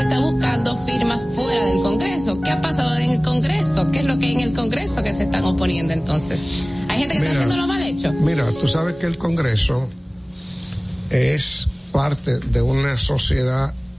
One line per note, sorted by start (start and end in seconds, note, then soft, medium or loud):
0.00 0.45 F1 medium
0.00 0.46 F2 soft
0.00 0.45 C3 soft
0.00 3.85 G#3 soft
0.00 0.46 C4 soft
0.00 0.88 G#4 medium
0.00 1.37 A#4 medium
0.00 0.45 C5 medium
0.00 0.87 G#5 medium
0.00 0.93 A#5 medium
0.00 0.45 C6 medium
0.41 4.32 G#1 soft
0.41 4.33 G#2 soft
0.41 2.42 F#4 medium
0.41 2.41 F#5 medium
0.88 1.89 F#3 soft
0.88 4.79 G#4 medium
0.88 4.78 G#5 medium
1.37 3.60 C#4 soft
1.37 4.94 A#4 medium
1.37 4.93 A#5 medium
1.91 3.01 F#3 soft
2.42 4.94 D#3 soft
2.42 4.93 F#4 medium
2.42 4.93 F#5 medium
3.02 4.23 F#3 soft
3.59 7.06 C#4 soft
3.59 4.94 D#4 soft
3.59 4.94 D#5 medium
4.24 4.94 F#3 soft
4.87 8.79 C#2 soft
4.87 8.54 C#5 soft
5.30 9.20 G#2 soft
5.71 9.61 C#3 soft
6.15 9.97 F3 soft
6.60 10.39 G#3 soft
7.07 10.87 C#4 soft
7.55 11.35 F4 soft
8.04 11.45 G#4 soft
8.55 11.44 C#5 soft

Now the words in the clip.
está buscando firmas fuera del Congreso. ¿Qué ha pasado en el Congreso? ¿Qué es lo que hay en el Congreso que se están oponiendo entonces? ¿Hay gente que Mira, está haciendo lo mal hecho? Mira, tú sabes que el Congreso es parte de una sociedad